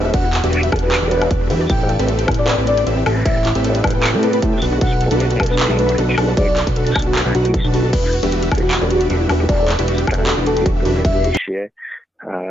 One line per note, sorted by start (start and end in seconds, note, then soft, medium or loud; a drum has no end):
0.00 0.12 E1 loud
0.00 0.11 D4 medium
0.00 0.11 F#4 medium
0.00 0.11 G4 medium
0.00 0.11 B4 medium
0.00 0.11 E5 medium
0.05 0.08 E5 medium
0.14 0.42 E1 loud
0.14 0.25 D4 medium
0.14 0.22 D4 medium
0.14 0.25 F#4 medium
0.14 0.25 G4 medium
0.14 0.25 B4 medium
0.14 0.25 E5 loud
0.14 0.36 F#5 loud
0.14 kick loud
0.14 closed hi-hat medium
0.14 crash medium
0.24 0.27 E4 medium
0.33 0.37 F#4 loud
0.33 clap medium
0.33 closed hi-hat medium
0.44 0.70 E1 loud
0.44 0.70 D4 medium
0.44 0.70 F#4 medium
0.44 0.51 G4 medium
0.44 0.70 G4 medium
0.44 0.70 B4 medium
0.44 0.70 E5 medium
0.44 closed hi-hat medium
0.53 0.61 F#4 medium
0.53 closed hi-hat medium
0.63 0.66 E5 medium
0.63 closed hi-hat medium
0.72 1.00 E1 medium
0.72 0.81 D4 medium
0.72 1.00 D4 medium
0.72 1.00 F#4 medium
0.72 1.00 G4 medium
0.72 1.00 B4 medium
0.72 1.00 F#5 medium
0.72 kick loud
0.72 closed hi-hat soft
0.72 high woodblock medium
0.76 closed hi-hat medium
0.79 0.86 E4 medium
0.79 0.99 B4 loud
0.79 closed hi-hat medium
0.92 0.95 F#4 loud
0.92 clap loud
0.92 closed hi-hat medium
1.02 1.29 E1 loud
1.02 1.29 D4 medium
1.02 1.29 F#4 medium
1.02 1.10 G4 medium
1.02 1.29 G4 medium
1.02 1.29 B4 medium
1.02 1.29 D5 loud
1.11 1.17 F#4 medium
1.11 1.28 B4 loud
1.11 closed hi-hat medium
1.21 1.26 F#4 medium
1.21 closed hi-hat medium
1.21 high woodblock medium
1.31 1.51 E1 loud
1.31 1.48 D4 loud
1.31 1.48 F#4 medium
1.31 1.48 G4 medium
1.31 1.48 B4 medium
1.31 1.34 D5 medium
1.31 1.48 E5 loud
1.31 kick loud
1.31 closed hi-hat medium
1.41 1.46 D4 medium
1.50 1.68 E2 loud
1.50 1.67 D4 medium
1.50 1.56 E4 medium
1.50 1.67 F#4 medium
1.50 1.67 G4 medium
1.50 1.67 B4 medium
1.50 1.67 E5 medium
1.50 open hi-hat medium
1.61 1.66 D5 medium
1.69 1.97 A1 loud
1.69 1.80 C4 medium
1.69 1.78 E4 medium
1.69 1.80 G4 medium
1.69 1.80 A4 medium
1.69 1.80 B4 medium
1.69 1.80 E5 loud
1.69 1.92 G5 loud
1.69 kick loud
1.69 closed hi-hat medium
1.69 crash soft
1.80 1.83 G4 medium
1.89 1.92 A4 loud
1.89 closed hi-hat medium
1.99 2.26 A1 medium
1.99 2.26 C4 medium
1.99 2.26 G4 medium
1.99 2.26 A4 medium
1.99 2.07 B4 medium
1.99 2.26 B4 medium
1.99 2.26 E5 medium
1.99 closed hi-hat medium
2.08 2.17 A4 medium
2.08 closed hi-hat medium
2.19 2.22 G5 medium
2.19 closed hi-hat medium
2.28 2.56 A1 medium
2.28 2.55 C4 medium
2.28 2.36 E4 medium
2.28 kick loud
2.28 closed hi-hat soft
2.28 high woodblock medium
2.31 closed hi-hat medium
2.34 closed hi-hat medium
2.38 2.41 G4 medium
2.38 2.55 D5 loud
2.48 2.51 A4 loud
2.48 clap loud
2.48 closed hi-hat medium
2.58 2.85 A1 medium
2.58 2.84 C4 medium
2.58 2.84 G4 medium
2.58 2.84 A4 medium
2.58 2.65 B4 medium
2.58 2.84 B4 medium
2.58 2.84 D5 medium
2.67 2.75 A4 medium
2.67 2.84 D5 loud
2.67 closed hi-hat medium
2.77 2.80 G5 medium
2.77 closed hi-hat medium
2.86 3.04 A1 loud
2.86 3.04 C4 loud
2.86 2.95 E4 medium
2.86 3.04 G4 medium
2.86 3.04 A4 medium
2.86 3.04 B4 medium
2.86 3.04 E5 loud
2.86 closed hi-hat medium
2.97 3.00 G4 medium
3.06 3.24 A1 loud
3.06 3.23 C4 medium
3.06 3.23 G4 medium
3.06 3.23 A4 medium
3.06 3.09 A4 loud
3.06 3.23 B4 medium
3.06 3.23 E5 medium
3.06 open hi-hat medium
3.06 high woodblock medium
3.16 3.24 B4 medium
3.25 3.53 A1 loud
3.25 3.36 C4 medium
3.25 3.36 A4 medium
3.25 3.34 A4 medium
3.25 3.36 B4 medium
3.25 3.48 E5 loud
3.25 3.36 E5 loud
3.25 kick loud
3.25 closed hi-hat medium
3.25 crash soft
3.36 3.39 G5 medium
3.45 3.54 E4 medium
3.45 clap medium
3.45 closed hi-hat medium
3.55 3.82 A1 loud
3.55 3.82 C4 medium
3.55 3.82 G4 medium
3.55 3.58 G4 medium
3.55 3.82 A4 medium
3.55 3.82 B4 medium
3.55 3.82 E5 medium
3.55 closed hi-hat medium
3.64 3.68 A4 loud
3.64 closed hi-hat medium
3.75 3.82 B4 medium
3.75 closed hi-hat medium
3.84 3.92 A4 medium
3.84 kick loud
3.84 closed hi-hat medium
3.84 high woodblock medium
3.87 closed hi-hat medium
3.90 4.10 B4 medium
3.90 3.97 G5 medium
3.90 closed hi-hat medium
4.03 4.12 E4 medium
4.03 clap loud
4.03 closed hi-hat medium
4.14 4.41 A2 loud
4.14 4.40 C4 medium
4.14 4.40 G4 medium
4.14 4.17 G4 medium
4.14 4.40 A4 medium
4.14 4.40 B4 medium
4.14 4.40 D5 medium
4.23 4.26 A4 loud
4.23 4.39 B4 loud
4.23 closed hi-hat medium
4.33 4.41 B4 medium
4.33 closed hi-hat medium
4.42 4.60 A2 loud
4.42 4.60 C4 loud
4.42 4.60 G4 medium
4.42 4.60 A4 medium
4.42 4.51 A4 medium
4.42 4.60 B4 medium
4.42 4.60 E5 loud
4.42 kick loud
4.42 closed hi-hat medium
4.53 4.56 G5 medium
4.62 4.80 B1 loud
4.62 4.78 D4 medium
4.62 4.70 D4 medium
4.62 4.78 F#4 medium
4.62 4.78 A4 medium
4.62 4.78 B4 medium
4.62 4.78 F#5 medium
4.62 open hi-hat loud
4.72 4.75 F#4 medium
4.81 5.09 B1 loud
4.81 4.92 D4 medium
4.81 4.92 F#4 medium
4.81 4.92 A4 medium
4.81 4.85 A4 loud
4.81 4.92 F#5 loud
4.81 5.03 F#5 loud
4.81 kick loud
4.81 closed hi-hat medium
4.81 crash soft
4.92 4.99 B4 medium
5.01 5.09 A4 medium
5.01 closed hi-hat medium
5.11 5.38 B1 loud
5.11 5.38 D4 medium
5.11 5.38 F#4 medium
5.11 5.38 A4 medium
5.11 5.38 B4 medium
5.11 5.38 F#5 medium
5.11 5.14 A5 medium
5.11 closed hi-hat medium
5.20 5.29 D4 medium
5.20 closed hi-hat medium
5.31 5.34 F#4 medium
5.31 closed hi-hat medium
5.40 5.67 D4 medium
5.40 5.67 F#4 medium
5.40 5.43 A4 loud
5.40 kick loud
5.40 closed hi-hat medium
5.40 high woodblock medium
5.43 closed hi-hat medium
5.46 5.66 B4 loud
5.46 closed hi-hat medium
5.50 5.58 B4 medium
5.59 5.68 A4 medium
5.59 clap loud
5.59 closed hi-hat medium
5.69 5.96 B1 loud
5.69 5.96 D4 medium
5.69 5.96 F#4 medium
5.69 5.96 A4 medium
5.69 5.96 B4 medium
5.69 5.96 E5 medium
5.69 5.73 A5 medium
5.79 5.87 D4 medium
5.79 5.95 B4 loud
5.79 closed hi-hat medium
5.89 5.92 F#4 medium
5.89 closed hi-hat medium
5.98 6.16 B1 loud
5.98 6.15 D4 loud
5.98 6.15 F#4 loud
5.98 6.15 A4 medium
5.98 6.02 A4 loud
5.98 6.15 B4 medium
5.98 6.15 F#5 loud
5.98 closed hi-hat medium
6.09 6.16 B4 medium
6.18 6.35 B1 loud
6.18 6.34 D4 medium
6.18 6.34 F#4 medium
6.18 6.34 A4 medium
6.18 6.26 A4 medium
6.18 6.34 B4 medium
6.18 6.34 F#5 medium
6.18 open hi-hat medium
6.18 high woodblock medium
6.28 6.31 A5 medium
6.37 6.65 B1 loud
6.37 6.48 D4 medium
6.37 6.46 D4 medium
6.37 6.48 F#4 medium
6.37 6.48 B4 medium
6.37 6.59 D5 loud
6.37 6.48 F#5 loud
6.37 kick loud
6.37 closed hi-hat medium
6.37 crash soft
6.48 6.51 F#4 medium
6.57 6.60 A4 loud
6.57 clap medium
6.57 closed hi-hat medium
6.67 6.94 B1 loud
6.67 6.93 D4 medium
6.67 6.93 F#4 medium
6.67 6.93 A4 medium
6.67 6.93 B4 medium
6.67 6.75 B4 medium
6.67 6.93 F#5 medium
6.67 kick medium
6.67 closed hi-hat medium
6.76 6.85 A4 medium
6.76 closed hi-hat medium
6.87 6.90 A5 medium
6.87 closed hi-hat medium
6.96 7.23 B1 medium
6.96 7.04 D4 medium
6.96 7.23 F#4 medium
6.96 7.23 B4 medium
6.96 kick loud
6.96 closed hi-hat medium
6.96 high woodblock medium
6.99 closed hi-hat medium
7.02 7.22 F#4 loud
7.02 7.09 F#4 medium
7.02 closed hi-hat medium
7.15 7.19 A4 loud
7.15 clap loud
7.15 closed hi-hat medium
7.25 7.33 B1 loud
7.25 7.33 D4 medium
7.25 7.33 F#4 medium
7.25 7.33 A4 medium
7.25 7.33 B4 medium
7.25 7.33 E5 medium
7.34 7.62 B1 loud
7.34 7.45 D4 medium
7.34 7.45 F#4 medium
7.34 7.51 F#4 loud
7.34 7.45 A4 medium
7.34 7.45 B4 medium
7.34 7.45 F#5 medium
7.34 7.40 F#5 medium
7.34 closed hi-hat medium
7.45 7.48 F#4 medium
7.45 closed hi-hat medium
7.54 7.58 A4 medium
7.54 kick loud
7.54 closed hi-hat medium
7.64 7.95 B1 loud
7.64 7.91 D4 medium
7.64 7.72 D4 medium
7.64 7.91 F#4 medium
7.64 7.91 A4 medium
7.64 7.91 B4 medium
7.64 7.91 A5 loud
7.74 7.77 F#4 medium
7.74 open hi-hat medium
7.84 7.92 A4 medium
7.93 8.21 E1 loud
7.93 8.02 D4 medium
7.93 8.04 F#4 medium
7.93 8.04 G4 medium
7.93 8.15 B4 loud
7.93 8.04 B4 medium
7.93 kick loud
7.93 closed hi-hat medium
7.93 crash medium
7.93 crash soft
8.04 8.07 E4 medium
8.13 8.16 F#4 loud
8.13 closed hi-hat medium
8.23 8.50 E1 medium
8.23 8.49 D4 medium
8.23 8.49 F#4 medium
8.23 8.49 G4 medium
8.23 8.31 G4 medium
8.23 8.49 B4 medium
8.23 8.49 E5 medium
8.23 closed hi-hat medium
8.32 8.41 F#4 medium
8.32 closed hi-hat medium
8.43 8.46 E5 medium
8.43 closed hi-hat medium
8.52 8.79 E1 medium
8.52 8.60 D4 medium
8.52 kick loud
8.52 closed hi-hat medium
8.52 high woodblock medium
8.55 closed hi-hat medium
8.58 8.78 F#4 medium
8.58 closed hi-hat medium
8.62 8.65 E4 medium
8.71 8.74 F#4 loud
8.71 clap loud
8.71 closed hi-hat medium
8.81 9.08 E1 loud
8.81 9.08 D4 medium
8.81 9.08 F#4 medium
8.81 9.08 G4 medium
8.81 8.89 G4 medium
8.81 9.08 B4 medium
8.81 9.08 D5 medium
8.90 9.07 F#4 medium
8.90 8.99 F#4 medium
8.90 closed hi-hat medium
9.01 9.04 E5 medium
9.01 closed hi-hat medium
9.10 9.28 E1 loud
9.10 9.27 D4 medium
9.10 9.18 D4 medium
9.10 9.27 F#4 loud
9.10 9.27 G4 medium
9.10 9.27 B4 medium
9.10 9.27 E5 loud
9.10 closed hi-hat medium
9.21 9.23 E4 medium
9.29 9.47 E1 loud
9.29 9.46 D4 medium
9.29 9.46 F#4 medium
9.29 9.33 F#4 loud
9.29 9.46 G4 medium
9.29 9.46 B4 medium
9.29 9.46 E5 medium
9.29 open hi-hat medium
9.29 high woodblock medium
9.40 9.47 G4 medium
9.49 9.77 E1 loud
9.49 9.57 F#4 medium
9.49 9.71 D5 loud
9.49 kick loud
9.49 closed hi-hat medium
9.49 crash soft
9.59 9.62 E5 medium
9.68 9.77 D4 medium
9.68 clap medium
9.68 closed hi-hat medium
9.79 10.06 E1 loud
9.79 10.05 D4 medium
9.79 9.82 E4 medium
9.79 10.05 F#4 medium
9.79 10.05 G4 medium
9.79 10.05 B4 medium
9.79 10.05 E5 medium
9.79 closed hi-hat medium
9.88 9.91 F#4 loud
9.88 closed hi-hat medium
9.98 10.06 G4 medium
9.98 closed hi-hat medium
10.07 10.35 E1 medium
10.07 10.35 D4 medium
10.07 10.35 F#4 medium
10.07 10.16 F#4 medium
10.07 kick loud
10.07 closed hi-hat medium
10.07 high woodblock medium
10.11 closed hi-hat medium
10.14 10.34 A4 loud
10.14 closed hi-hat medium
10.18 10.21 E5 medium
10.27 10.35 D4 medium
10.27 clap loud
10.27 closed hi-hat medium
10.37 10.64 E1 loud
10.37 10.64 D4 medium
10.37 10.40 E4 medium
10.37 10.64 F#4 medium
10.37 10.64 G4 medium
10.37 10.64 B4 medium
10.37 10.64 D5 medium
10.46 10.50 F#4 loud
10.46 10.63 A4 loud
10.46 closed hi-hat medium
10.57 10.64 G4 medium
10.57 closed hi-hat medium
10.66 10.83 E1 loud
10.66 10.83 D4 loud
10.66 10.83 F#4 medium
10.66 10.74 F#4 medium
10.66 10.83 G4 medium
10.66 10.83 B4 medium
10.66 10.83 E5 loud
10.66 kick loud
10.66 closed hi-hat medium
10.76 10.79 E5 medium
10.85 11.03 E1 loud
10.85 11.02 D4 medium
10.85 10.94 D4 medium
10.85 11.02 F#4 medium
10.85 11.02 G4 medium
10.85 11.02 B4 medium
10.85 11.02 E5 medium
10.85 open hi-hat medium
10.96 10.99 E4 medium
11.05 11.08 F#4 loud
11.05 11.15 G4 medium
11.05 11.27 E5 loud
11.05 kick loud
11.05 closed hi-hat medium
11.05 crash medium
11.15 11.22 G4 medium
11.24 11.32 F#4 medium
11.24 closed hi-hat medium